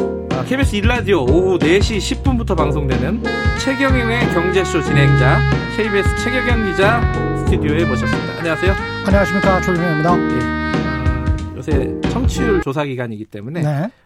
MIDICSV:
0, 0, Header, 1, 6, 480
1, 0, Start_track
1, 0, Key_signature, -3, "minor"
1, 0, Tempo, 652174
1, 1663, Time_signature, 4, 2, 24, 8
1, 9292, End_track
2, 0, Start_track
2, 0, Title_t, "Muted trumpet"
2, 0, Program_c, 0, 59
2, 2397, Note_on_c, 0, 68, 98
2, 2629, Note_on_c, 0, 70, 107
2, 2640, Note_off_c, 0, 68, 0
2, 2872, Note_on_c, 0, 67, 93
2, 2883, Note_off_c, 0, 70, 0
2, 3020, Note_on_c, 0, 65, 90
2, 3031, Note_off_c, 0, 67, 0
2, 3114, Note_on_c, 0, 68, 101
2, 3125, Note_off_c, 0, 65, 0
2, 3346, Note_off_c, 0, 68, 0
2, 3350, Note_on_c, 0, 66, 91
2, 3589, Note_on_c, 0, 68, 107
2, 3600, Note_off_c, 0, 66, 0
2, 4074, Note_on_c, 0, 70, 97
2, 4086, Note_off_c, 0, 68, 0
2, 4312, Note_on_c, 0, 68, 104
2, 4323, Note_off_c, 0, 70, 0
2, 4796, Note_on_c, 0, 67, 87
2, 4807, Note_off_c, 0, 68, 0
2, 5039, Note_on_c, 0, 66, 76
2, 5050, Note_off_c, 0, 67, 0
2, 5511, Note_off_c, 0, 66, 0
2, 5754, Note_on_c, 0, 74, 97
2, 5905, Note_on_c, 0, 72, 107
2, 5916, Note_off_c, 0, 74, 0
2, 5993, Note_on_c, 0, 70, 104
2, 6004, Note_off_c, 0, 72, 0
2, 6189, Note_on_c, 0, 67, 73
2, 6200, Note_off_c, 0, 70, 0
2, 6226, Note_on_c, 0, 68, 98
2, 6237, Note_off_c, 0, 67, 0
2, 6474, Note_on_c, 0, 70, 109
2, 6485, Note_off_c, 0, 68, 0
2, 6664, Note_off_c, 0, 70, 0
2, 6664, Note_on_c, 0, 70, 70
2, 6707, Note_on_c, 0, 68, 94
2, 6718, Note_off_c, 0, 70, 0
2, 7185, Note_off_c, 0, 68, 0
2, 7191, Note_on_c, 0, 67, 89
2, 7432, Note_on_c, 0, 63, 91
2, 7443, Note_off_c, 0, 67, 0
2, 8627, Note_off_c, 0, 63, 0
2, 9106, Note_on_c, 0, 67, 82
2, 9255, Note_on_c, 0, 68, 85
2, 9266, Note_off_c, 0, 67, 0
2, 9292, Note_off_c, 0, 68, 0
2, 9292, End_track
3, 0, Start_track
3, 0, Title_t, "Upright piano"
3, 0, Program_c, 1, 0
3, 0, Note_on_c, 1, 55, 73
3, 0, Note_on_c, 1, 60, 66
3, 0, Note_on_c, 1, 65, 62
3, 0, Note_on_c, 1, 70, 80
3, 662, Note_off_c, 1, 55, 0
3, 665, Note_off_c, 1, 60, 0
3, 670, Note_off_c, 1, 65, 0
3, 673, Note_off_c, 1, 70, 0
3, 925, Note_on_c, 1, 55, 75
3, 934, Note_on_c, 1, 60, 66
3, 941, Note_on_c, 1, 65, 68
3, 950, Note_on_c, 1, 70, 81
3, 1619, Note_off_c, 1, 55, 0
3, 1624, Note_off_c, 1, 60, 0
3, 1627, Note_off_c, 1, 65, 0
3, 1631, Note_off_c, 1, 70, 0
3, 1890, Note_on_c, 1, 55, 74
3, 1898, Note_on_c, 1, 60, 76
3, 1908, Note_on_c, 1, 65, 70
3, 1915, Note_on_c, 1, 70, 89
3, 2084, Note_off_c, 1, 55, 0
3, 2088, Note_off_c, 1, 60, 0
3, 2093, Note_off_c, 1, 65, 0
3, 2097, Note_off_c, 1, 70, 0
3, 2368, Note_on_c, 1, 58, 67
3, 2375, Note_on_c, 1, 60, 63
3, 2384, Note_on_c, 1, 65, 68
3, 2393, Note_on_c, 1, 69, 66
3, 2443, Note_on_c, 1, 70, 77
3, 2449, Note_off_c, 1, 69, 0
3, 2738, Note_off_c, 1, 58, 0
3, 2741, Note_off_c, 1, 60, 0
3, 2746, Note_off_c, 1, 65, 0
3, 2775, Note_off_c, 1, 70, 0
3, 3092, Note_on_c, 1, 54, 67
3, 3101, Note_on_c, 1, 59, 63
3, 3108, Note_on_c, 1, 64, 63
3, 3114, Note_on_c, 1, 68, 74
3, 3285, Note_off_c, 1, 54, 0
3, 3290, Note_off_c, 1, 59, 0
3, 3293, Note_off_c, 1, 64, 0
3, 3296, Note_off_c, 1, 68, 0
3, 3570, Note_on_c, 1, 53, 58
3, 3576, Note_on_c, 1, 58, 56
3, 3586, Note_on_c, 1, 63, 56
3, 3590, Note_on_c, 1, 68, 67
3, 3764, Note_off_c, 1, 53, 0
3, 3767, Note_off_c, 1, 58, 0
3, 3772, Note_off_c, 1, 63, 0
3, 3774, Note_off_c, 1, 68, 0
3, 5250, Note_on_c, 1, 52, 62
3, 5260, Note_on_c, 1, 58, 53
3, 5268, Note_on_c, 1, 63, 54
3, 5276, Note_on_c, 1, 68, 68
3, 5488, Note_on_c, 1, 53, 65
3, 5489, Note_off_c, 1, 58, 0
3, 5495, Note_off_c, 1, 63, 0
3, 5500, Note_off_c, 1, 68, 0
3, 5500, Note_on_c, 1, 58, 59
3, 5506, Note_on_c, 1, 63, 61
3, 5511, Note_on_c, 1, 68, 73
3, 5557, Note_off_c, 1, 52, 0
3, 5683, Note_off_c, 1, 53, 0
3, 5689, Note_off_c, 1, 58, 0
3, 5692, Note_off_c, 1, 63, 0
3, 5694, Note_off_c, 1, 68, 0
3, 7410, Note_on_c, 1, 53, 67
3, 7417, Note_on_c, 1, 58, 60
3, 7425, Note_on_c, 1, 63, 62
3, 7434, Note_on_c, 1, 67, 69
3, 7604, Note_off_c, 1, 53, 0
3, 7608, Note_off_c, 1, 58, 0
3, 7612, Note_off_c, 1, 63, 0
3, 7616, Note_off_c, 1, 67, 0
3, 8615, Note_on_c, 1, 53, 70
3, 8622, Note_on_c, 1, 58, 66
3, 8630, Note_on_c, 1, 63, 61
3, 8638, Note_on_c, 1, 67, 73
3, 9079, Note_off_c, 1, 53, 0
3, 9089, Note_off_c, 1, 58, 0
3, 9090, Note_on_c, 1, 53, 57
3, 9099, Note_off_c, 1, 63, 0
3, 9100, Note_on_c, 1, 58, 56
3, 9108, Note_off_c, 1, 67, 0
3, 9110, Note_on_c, 1, 63, 52
3, 9119, Note_on_c, 1, 67, 60
3, 9284, Note_off_c, 1, 53, 0
3, 9289, Note_off_c, 1, 58, 0
3, 9292, Note_off_c, 1, 63, 0
3, 9292, Note_off_c, 1, 67, 0
3, 9292, End_track
4, 0, Start_track
4, 0, Title_t, "Upright bass"
4, 0, Program_c, 2, 32
4, 0, Note_on_c, 2, 39, 105
4, 225, Note_on_c, 2, 34, 88
4, 236, Note_off_c, 2, 39, 0
4, 680, Note_off_c, 2, 34, 0
4, 706, Note_on_c, 2, 31, 96
4, 1078, Note_off_c, 2, 31, 0
4, 1185, Note_on_c, 2, 38, 77
4, 1412, Note_off_c, 2, 38, 0
4, 1424, Note_on_c, 2, 35, 88
4, 1651, Note_off_c, 2, 35, 0
4, 1663, Note_on_c, 2, 36, 100
4, 2119, Note_off_c, 2, 36, 0
4, 2145, Note_on_c, 2, 38, 88
4, 2600, Note_off_c, 2, 38, 0
4, 2629, Note_on_c, 2, 34, 81
4, 2854, Note_off_c, 2, 34, 0
4, 2868, Note_on_c, 2, 36, 85
4, 3108, Note_off_c, 2, 36, 0
4, 3108, Note_on_c, 2, 38, 101
4, 3561, Note_off_c, 2, 38, 0
4, 3587, Note_on_c, 2, 37, 104
4, 4041, Note_off_c, 2, 37, 0
4, 4065, Note_on_c, 2, 34, 96
4, 4520, Note_off_c, 2, 34, 0
4, 4546, Note_on_c, 2, 32, 93
4, 5000, Note_off_c, 2, 32, 0
4, 5022, Note_on_c, 2, 30, 104
4, 5478, Note_off_c, 2, 30, 0
4, 5501, Note_on_c, 2, 29, 99
4, 5958, Note_off_c, 2, 29, 0
4, 6467, Note_on_c, 2, 32, 90
4, 6921, Note_off_c, 2, 32, 0
4, 6943, Note_on_c, 2, 38, 90
4, 7399, Note_off_c, 2, 38, 0
4, 7423, Note_on_c, 2, 39, 104
4, 7879, Note_off_c, 2, 39, 0
4, 7906, Note_on_c, 2, 38, 81
4, 8361, Note_off_c, 2, 38, 0
4, 8384, Note_on_c, 2, 41, 88
4, 8757, Note_off_c, 2, 41, 0
4, 8862, Note_on_c, 2, 35, 101
4, 9292, Note_off_c, 2, 35, 0
4, 9292, End_track
5, 0, Start_track
5, 0, Title_t, "Muted upright bass strokes"
5, 1097, Note_on_c, 9, 29, 44
5, 1170, Note_off_c, 9, 29, 0
5, 8776, Note_on_c, 9, 29, 49
5, 8850, Note_off_c, 9, 29, 0
5, 9292, End_track
6, 0, Start_track
6, 0, Title_t, "Drums"
6, 225, Note_on_c, 9, 42, 75
6, 227, Note_on_c, 9, 38, 120
6, 299, Note_off_c, 9, 42, 0
6, 301, Note_off_c, 9, 38, 0
6, 459, Note_on_c, 9, 36, 95
6, 461, Note_on_c, 9, 42, 61
6, 533, Note_off_c, 9, 36, 0
6, 535, Note_off_c, 9, 42, 0
6, 619, Note_on_c, 9, 36, 97
6, 693, Note_off_c, 9, 36, 0
6, 701, Note_on_c, 9, 42, 83
6, 775, Note_off_c, 9, 42, 0
6, 940, Note_on_c, 9, 42, 67
6, 949, Note_on_c, 9, 36, 90
6, 1013, Note_off_c, 9, 42, 0
6, 1022, Note_off_c, 9, 36, 0
6, 1181, Note_on_c, 9, 42, 81
6, 1189, Note_on_c, 9, 38, 105
6, 1254, Note_off_c, 9, 42, 0
6, 1263, Note_off_c, 9, 38, 0
6, 1332, Note_on_c, 9, 36, 81
6, 1406, Note_off_c, 9, 36, 0
6, 1422, Note_on_c, 9, 42, 72
6, 1496, Note_off_c, 9, 42, 0
6, 1574, Note_on_c, 9, 42, 60
6, 1648, Note_off_c, 9, 42, 0
6, 1659, Note_on_c, 9, 42, 86
6, 1661, Note_on_c, 9, 36, 108
6, 1733, Note_off_c, 9, 42, 0
6, 1735, Note_off_c, 9, 36, 0
6, 1822, Note_on_c, 9, 42, 46
6, 1895, Note_off_c, 9, 42, 0
6, 1898, Note_on_c, 9, 42, 74
6, 1971, Note_off_c, 9, 42, 0
6, 2145, Note_on_c, 9, 42, 75
6, 2147, Note_on_c, 9, 38, 112
6, 2218, Note_off_c, 9, 42, 0
6, 2221, Note_off_c, 9, 38, 0
6, 2388, Note_on_c, 9, 42, 61
6, 2461, Note_off_c, 9, 42, 0
6, 2534, Note_on_c, 9, 42, 44
6, 2540, Note_on_c, 9, 36, 86
6, 2608, Note_off_c, 9, 42, 0
6, 2614, Note_off_c, 9, 36, 0
6, 2622, Note_on_c, 9, 42, 75
6, 2695, Note_off_c, 9, 42, 0
6, 2858, Note_on_c, 9, 42, 65
6, 2868, Note_on_c, 9, 36, 85
6, 2932, Note_off_c, 9, 42, 0
6, 2941, Note_off_c, 9, 36, 0
6, 3094, Note_on_c, 9, 42, 82
6, 3103, Note_on_c, 9, 38, 105
6, 3168, Note_off_c, 9, 42, 0
6, 3177, Note_off_c, 9, 38, 0
6, 3339, Note_on_c, 9, 42, 72
6, 3412, Note_off_c, 9, 42, 0
6, 3581, Note_on_c, 9, 42, 89
6, 3655, Note_off_c, 9, 42, 0
6, 3737, Note_on_c, 9, 42, 49
6, 3810, Note_off_c, 9, 42, 0
6, 3815, Note_on_c, 9, 42, 73
6, 3889, Note_off_c, 9, 42, 0
6, 4061, Note_on_c, 9, 42, 74
6, 4063, Note_on_c, 9, 38, 116
6, 4134, Note_off_c, 9, 42, 0
6, 4136, Note_off_c, 9, 38, 0
6, 4298, Note_on_c, 9, 42, 63
6, 4372, Note_off_c, 9, 42, 0
6, 4450, Note_on_c, 9, 42, 45
6, 4457, Note_on_c, 9, 36, 89
6, 4523, Note_off_c, 9, 42, 0
6, 4531, Note_off_c, 9, 36, 0
6, 4540, Note_on_c, 9, 42, 77
6, 4613, Note_off_c, 9, 42, 0
6, 4778, Note_on_c, 9, 42, 67
6, 4786, Note_on_c, 9, 36, 86
6, 4851, Note_off_c, 9, 42, 0
6, 4860, Note_off_c, 9, 36, 0
6, 5016, Note_on_c, 9, 42, 83
6, 5025, Note_on_c, 9, 38, 106
6, 5090, Note_off_c, 9, 42, 0
6, 5098, Note_off_c, 9, 38, 0
6, 5169, Note_on_c, 9, 36, 80
6, 5243, Note_off_c, 9, 36, 0
6, 5254, Note_on_c, 9, 42, 73
6, 5328, Note_off_c, 9, 42, 0
6, 5499, Note_on_c, 9, 36, 114
6, 5499, Note_on_c, 9, 42, 82
6, 5572, Note_off_c, 9, 42, 0
6, 5573, Note_off_c, 9, 36, 0
6, 5657, Note_on_c, 9, 42, 46
6, 5731, Note_off_c, 9, 42, 0
6, 5736, Note_on_c, 9, 42, 78
6, 5810, Note_off_c, 9, 42, 0
6, 5981, Note_on_c, 9, 42, 80
6, 5983, Note_on_c, 9, 38, 117
6, 6055, Note_off_c, 9, 42, 0
6, 6057, Note_off_c, 9, 38, 0
6, 6220, Note_on_c, 9, 42, 67
6, 6294, Note_off_c, 9, 42, 0
6, 6370, Note_on_c, 9, 42, 43
6, 6378, Note_on_c, 9, 36, 90
6, 6444, Note_off_c, 9, 42, 0
6, 6451, Note_off_c, 9, 36, 0
6, 6457, Note_on_c, 9, 42, 85
6, 6530, Note_off_c, 9, 42, 0
6, 6697, Note_on_c, 9, 42, 69
6, 6708, Note_on_c, 9, 36, 92
6, 6771, Note_off_c, 9, 42, 0
6, 6781, Note_off_c, 9, 36, 0
6, 6936, Note_on_c, 9, 42, 81
6, 6944, Note_on_c, 9, 38, 95
6, 7009, Note_off_c, 9, 42, 0
6, 7018, Note_off_c, 9, 38, 0
6, 7178, Note_on_c, 9, 42, 74
6, 7251, Note_off_c, 9, 42, 0
6, 7421, Note_on_c, 9, 42, 80
6, 7494, Note_off_c, 9, 42, 0
6, 7578, Note_on_c, 9, 42, 45
6, 7652, Note_off_c, 9, 42, 0
6, 7658, Note_on_c, 9, 42, 80
6, 7732, Note_off_c, 9, 42, 0
6, 7901, Note_on_c, 9, 42, 76
6, 7903, Note_on_c, 9, 38, 120
6, 7974, Note_off_c, 9, 42, 0
6, 7976, Note_off_c, 9, 38, 0
6, 8139, Note_on_c, 9, 36, 96
6, 8142, Note_on_c, 9, 42, 66
6, 8212, Note_off_c, 9, 36, 0
6, 8216, Note_off_c, 9, 42, 0
6, 8290, Note_on_c, 9, 42, 47
6, 8298, Note_on_c, 9, 36, 91
6, 8364, Note_off_c, 9, 42, 0
6, 8372, Note_off_c, 9, 36, 0
6, 8378, Note_on_c, 9, 42, 83
6, 8452, Note_off_c, 9, 42, 0
6, 8619, Note_on_c, 9, 42, 64
6, 8627, Note_on_c, 9, 36, 87
6, 8692, Note_off_c, 9, 42, 0
6, 8701, Note_off_c, 9, 36, 0
6, 8854, Note_on_c, 9, 42, 86
6, 8863, Note_on_c, 9, 38, 98
6, 8928, Note_off_c, 9, 42, 0
6, 8936, Note_off_c, 9, 38, 0
6, 9010, Note_on_c, 9, 36, 83
6, 9084, Note_off_c, 9, 36, 0
6, 9098, Note_on_c, 9, 42, 71
6, 9171, Note_off_c, 9, 42, 0
6, 9292, End_track
0, 0, End_of_file